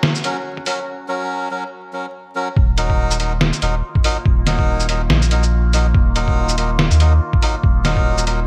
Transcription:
0.00 0.83 F#3 medium
0.00 0.83 C#4 medium
0.00 0.86 F#4 medium
0.00 snare loud
0.15 shaker medium
0.24 0.37 F#3 medium
0.24 0.37 C#4 medium
0.24 0.37 A#4 loud
0.24 closed hi-hat medium
0.57 kick loud
0.66 0.79 F#3 loud
0.66 0.79 C#4 medium
0.66 0.79 A#4 loud
0.66 open hi-hat loud
1.08 1.49 F#3 medium
1.08 1.49 C#4 medium
1.08 1.49 A#4 loud
1.51 1.64 F#3 medium
1.51 1.64 C#4 medium
1.51 1.64 A#4 medium
1.93 2.06 F#3 medium
1.93 2.06 C#4 medium
1.93 2.06 A#4 medium
2.35 2.48 F#3 loud
2.35 2.48 C#4 medium
2.35 2.48 A#4 loud
2.56 3.52 D#1 loud
2.56 8.46 D#3 medium
2.56 8.46 A#3 medium
2.56 8.46 F4 medium
2.56 kick loud
2.78 3.18 F#3 medium
2.78 3.18 D#4 medium
2.78 3.18 A#4 loud
2.78 closed hi-hat medium
2.90 kick medium
3.11 shaker medium
3.20 3.33 F#3 medium
3.20 3.33 D#4 medium
3.20 3.33 A#4 medium
3.20 closed hi-hat medium
3.41 snare loud
3.53 shaker medium
3.62 3.82 D#1 loud
3.62 3.75 F#3 medium
3.62 3.75 D#4 medium
3.62 3.75 A#4 loud
3.62 closed hi-hat medium
3.95 kick loud
4.04 4.17 F#3 loud
4.04 4.17 D#4 medium
4.04 4.17 A#4 loud
4.04 open hi-hat loud
4.25 5.09 D#1 loud
4.25 kick loud
4.47 4.87 F#3 medium
4.47 4.87 D#4 medium
4.47 4.87 A#4 loud
4.47 snare medium
4.47 closed hi-hat medium
4.59 kick medium
4.80 shaker medium
4.89 5.02 F#3 medium
4.89 5.02 D#4 medium
4.89 5.02 A#4 medium
4.89 closed hi-hat medium
5.10 5.93 A#1 medium
5.10 snare loud
5.22 shaker medium
5.31 5.44 F#3 medium
5.31 5.44 D#4 medium
5.31 5.44 A#4 medium
5.31 closed hi-hat medium
5.43 shaker medium
5.73 5.86 F#3 medium
5.73 5.86 D#4 medium
5.73 5.86 A#4 loud
5.73 open hi-hat medium
5.73 shaker medium
5.94 6.90 D#1 loud
5.94 kick loud
6.16 6.56 F#3 loud
6.16 6.56 D#4 medium
6.16 6.56 A#4 loud
6.16 closed hi-hat medium
6.28 kick medium
6.49 shaker medium
6.58 6.71 F#3 medium
6.58 6.71 D#4 medium
6.58 6.71 A#4 medium
6.58 closed hi-hat medium
6.79 snare loud
6.91 7.20 D#2 loud
6.91 shaker medium
7.00 7.13 F#3 medium
7.00 7.13 D#4 medium
7.00 7.13 A#4 loud
7.00 closed hi-hat medium
7.33 kick loud
7.42 7.55 F#3 medium
7.42 7.55 D#4 medium
7.42 7.55 A#4 loud
7.42 open hi-hat medium
7.63 8.46 D#1 loud
7.63 kick loud
7.85 8.25 F#3 medium
7.85 8.25 D#4 medium
7.85 8.25 A#4 loud
7.85 snare medium
7.85 closed hi-hat medium
7.97 kick medium
8.18 shaker medium
8.27 8.40 F#3 medium
8.27 8.40 D#4 medium
8.27 8.40 A#4 medium
8.27 closed hi-hat medium

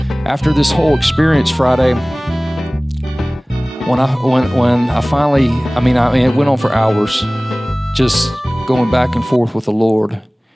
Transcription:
0.00 0.23 C2 medium
0.10 0.29 A3 medium
0.10 0.29 C4 medium
0.10 0.29 G4 medium
0.10 0.30 B4 medium
0.40 0.84 C2 loud
0.40 1.00 B3 medium
0.40 1.00 C4 medium
0.40 1.01 G4 medium
0.40 0.60 B5 medium
0.58 0.75 A#5 medium
0.71 0.90 A3 medium
0.71 0.91 C4 medium
0.71 0.91 G4 medium
0.71 0.91 B4 medium
0.71 0.91 A5 medium
0.88 1.02 B1 medium
0.88 1.06 G5 medium
1.03 1.31 E1 loud
1.03 1.21 E5 medium
1.20 1.37 D5 medium
1.34 1.77 E2 medium
1.34 1.52 E3 medium
1.34 1.54 G3 medium
1.34 1.53 G3 medium
1.34 1.54 D4 medium
1.34 1.53 D4 medium
1.34 1.54 F#4 medium
1.34 1.53 F#4 medium
1.34 1.53 B4 medium
1.52 1.69 A#4 medium
1.64 1.94 G3 medium
1.64 1.94 D4 medium
1.64 1.95 F#4 medium
1.64 1.84 A4 medium
1.81 2.09 E2 medium
1.81 2.00 G4 medium
1.95 2.14 E3 medium
1.95 2.15 G3 medium
1.95 2.15 D4 medium
1.95 2.16 E4 medium
1.95 2.15 F#4 medium
2.11 2.70 G3 medium
2.11 2.70 D4 medium
2.11 2.27 D4 loud
2.11 2.71 F#4 medium
2.11 muted fingered electric bass stroke soft
2.27 2.69 E2 medium
2.27 2.58 E4 medium
2.57 2.76 E3 medium
2.57 2.77 G3 medium
2.57 2.77 D4 medium
2.57 2.77 F#4 medium
2.73 3.15 D2 medium
3.03 3.33 G3 medium
3.03 3.34 D4 medium
3.03 3.34 F#4 medium
3.19 3.33 E1 loud
3.19 3.38 E3 medium
3.19 3.38 G3 medium
3.19 3.38 D4 medium
3.19 3.39 F#4 medium
3.50 3.64 B1 medium
3.50 3.99 A3 loud
3.50 4.00 D#4 medium
3.50 4.00 F#4 loud
3.81 4.00 B2 medium
3.81 4.00 A3 medium
3.81 4.00 D#4 medium
3.81 4.00 F#4 medium
3.81 3.99 A5 medium
3.81 muted fingered electric bass stroke soft
3.96 4.25 B2 medium
3.96 4.12 D#5 medium
4.14 4.30 B4 medium
4.26 4.96 A3 medium
4.26 4.97 D#4 medium
4.26 4.97 F#4 medium
4.26 4.42 A5 loud
4.42 4.71 F#2 medium
4.42 4.61 B2 medium
4.42 4.62 A3 medium
4.42 4.62 D#4 medium
4.42 4.62 F#4 medium
4.42 4.58 D#5 medium
4.60 4.77 B4 medium
4.75 4.92 A5 medium
4.90 5.18 D#2 medium
4.90 5.09 D#5 medium
5.03 5.23 B2 medium
5.03 5.23 A3 medium
5.03 5.24 D#4 medium
5.03 5.24 F#4 medium
5.03 5.24 B4 medium
5.23 5.36 A5 loud
5.35 5.78 D#2 loud
5.35 5.95 A3 medium
5.35 5.95 D#4 medium
5.35 5.95 F#4 medium
5.35 5.53 D#5 medium
5.52 5.70 B4 medium
5.65 5.85 B2 medium
5.65 5.85 A3 medium
5.65 5.85 D#4 medium
5.65 6.28 E4 loud
5.65 5.86 F#4 medium
5.82 5.96 B1 medium
5.97 6.26 A1 loud
6.27 6.71 A2 medium
6.27 6.46 A3 medium
6.27 6.48 B3 medium
6.27 6.47 C4 medium
6.27 6.49 C4 medium
6.27 6.47 G4 medium
6.27 6.49 G4 medium
6.27 6.48 B4 medium
6.59 6.89 B3 medium
6.59 6.89 C4 medium
6.59 6.90 G4 medium
6.59 6.78 D5 loud
6.75 7.03 A2 medium
6.75 7.96 E5 loud
6.89 7.08 A3 medium
6.89 7.09 C4 medium
6.89 7.09 G4 medium
6.89 7.10 B4 medium
7.05 7.65 B3 medium
7.05 7.65 C4 medium
7.05 7.65 G4 medium
7.05 muted fingered electric bass stroke soft
7.22 7.64 A2 loud
7.51 7.70 A3 medium
7.51 7.71 C4 medium
7.51 7.71 G4 medium
7.51 7.71 B4 medium
7.68 8.10 G1 loud
7.98 8.28 B3 medium
7.98 8.29 C4 medium
7.98 8.29 G4 medium
7.98 8.30 D5 medium
8.14 8.28 A1 loud
8.14 8.33 A3 medium
8.14 8.33 C4 medium
8.14 8.33 G4 medium
8.14 8.33 B4 medium
8.32 8.45 D5 loud
8.44 8.59 E1 medium
8.44 8.94 G3 medium
8.44 8.94 D4 medium
8.44 8.95 F#4 medium
8.44 8.76 B4 medium
8.75 8.94 E3 medium
8.75 8.95 G3 medium
8.75 8.95 D4 medium
8.75 8.95 F#4 medium
8.75 9.36 B4 loud
8.75 muted fingered electric bass stroke soft
8.91 9.19 E2 medium
9.21 9.36 G3 medium
9.21 9.36 D4 medium
9.21 9.36 F#4 medium

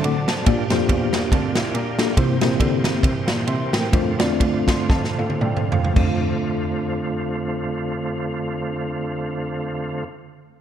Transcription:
0.00 0.24 D3 medium
0.00 0.46 F#3 medium
0.00 0.13 C4 loud
0.00 0.47 C4 medium
0.00 0.14 D4 medium
0.00 2.15 D4 medium
0.00 0.14 F#4 medium
0.00 0.14 A4 medium
0.00 0.46 A4 medium
0.04 0.41 A2 medium
0.04 0.28 F#5 medium
0.04 0.28 D6 medium
0.04 ride bell medium
0.28 0.69 C5 medium
0.28 0.69 A5 medium
0.28 snare loud
0.28 ride bell medium
0.46 0.67 A#2 loud
0.46 1.10 A#2 medium
0.46 3.89 A#3 medium
0.46 0.64 A#3 loud
0.46 0.64 D4 medium
0.46 2.15 F4 medium
0.46 0.65 F4 medium
0.46 3.89 G4 medium
0.46 0.65 G4 medium
0.46 0.65 D5 loud
0.46 kick loud
0.46 ride bell medium
0.70 0.87 F2 loud
0.70 1.30 A#3 loud
0.70 1.30 D4 medium
0.70 1.30 F4 medium
0.70 1.30 G4 medium
0.70 1.30 C5 loud
0.70 snare loud
0.70 ride bell medium
0.89 1.25 E2 loud
0.89 kick medium
0.89 ride bell medium
1.13 snare loud
1.13 ride bell medium
1.32 1.68 D2 medium
1.32 1.55 C4 medium
1.32 1.55 A4 medium
1.32 kick loud
1.32 ride bell medium
1.55 1.74 E4 medium
1.55 1.74 C5 medium
1.55 snare loud
1.55 ride bell soft
1.74 2.11 A#2 loud
1.74 2.15 D4 medium
1.74 2.15 A#4 medium
1.74 ride bell medium
1.98 2.12 A#3 medium
1.98 2.12 D4 medium
1.98 2.12 F4 medium
1.98 2.12 G4 medium
1.98 2.13 A4 loud
1.98 snare loud
1.98 ride bell medium
2.17 2.38 C3 loud
2.17 2.80 C3 medium
2.17 3.92 E3 medium
2.17 2.35 A#3 medium
2.17 2.35 C4 medium
2.17 5.93 C4 medium
2.17 2.35 E4 medium
2.17 2.35 G4 medium
2.17 2.35 C5 loud
2.17 kick loud
2.17 ride bell medium
2.41 2.57 A#2 loud
2.41 3.01 A#3 medium
2.41 3.01 C4 medium
2.41 3.02 E4 medium
2.41 3.02 G4 medium
2.41 3.02 C5 loud
2.41 snare loud
2.41 ride bell medium
2.60 2.97 D3 medium
2.60 kick medium
2.60 ride bell medium
2.84 snare loud
2.84 ride bell medium
3.03 3.25 C3 medium
3.03 kick loud
3.03 ride bell medium
3.28 3.44 A#2 loud
3.28 snare loud
3.28 ride bell medium
3.47 3.69 C3 medium
3.47 3.72 E5 medium
3.47 3.72 C6 medium
3.47 ride bell medium
3.73 3.90 A2 loud
3.73 4.18 A#4 medium
3.73 4.17 G5 medium
3.73 snare loud
3.73 ride bell medium
3.92 4.16 F2 loud
3.92 5.94 D3 medium
3.92 4.12 A3 medium
3.92 5.94 A3 medium
3.92 4.12 C4 medium
3.92 4.12 D4 medium
3.92 4.12 F4 medium
3.92 5.94 F4 medium
3.92 4.13 C5 loud
3.92 kick loud
3.92 ride bell medium
4.19 4.37 E2 medium
4.19 4.87 A3 medium
4.19 4.87 C4 medium
4.19 4.88 D4 medium
4.19 4.88 F4 medium
4.19 4.88 D5 loud
4.19 snare loud
4.19 ride bell medium
4.40 4.82 D2 medium
4.40 kick medium
4.40 ride bell medium
4.68 4.88 C6 medium
4.68 kick medium
4.68 snare loud
4.68 ride bell medium
4.89 5.14 F2 medium
4.89 5.17 A5 medium
4.89 kick loud
4.89 snare medium
5.04 snare medium
5.18 5.38 A2 medium
5.18 5.40 F5 medium
5.18 high tom medium
5.30 high tom medium
5.41 5.88 A2 loud
5.41 5.71 F4 medium
5.41 5.71 D5 medium
5.41 5.93 G5 medium
5.41 mid tom medium
5.57 mid tom medium
5.72 6.26 A4 medium
5.72 6.26 F5 medium
5.72 floor tom loud
5.84 floor tom loud
5.94 10.03 F2 medium
5.94 10.04 F2 medium
5.94 10.04 D3 medium
5.94 10.01 A3 medium
5.94 10.04 A3 medium
5.94 10.04 C4 medium
5.94 10.03 D4 medium
5.94 10.04 F4 medium
5.94 kick loud
5.94 crash medium
5.98 10.05 F4 medium
5.98 10.07 C5 medium

